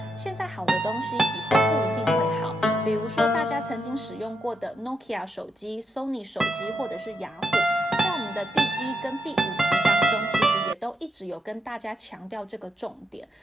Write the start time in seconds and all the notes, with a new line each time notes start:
Already playing: A2 E4 A5
0.68 A#5
1.20 A5
1.51 A2 A4
2.07 E3
2.63 A3
3.18 A#3
6.40 E5
7.42 A5
7.53 F5
7.92 A#5
7.99 A5
8.57 A5
8.76 A#5
9.38 A5
9.59 F5
9.72 E5
9.85 F5
10.02 E5
10.34 E5
10.42 D5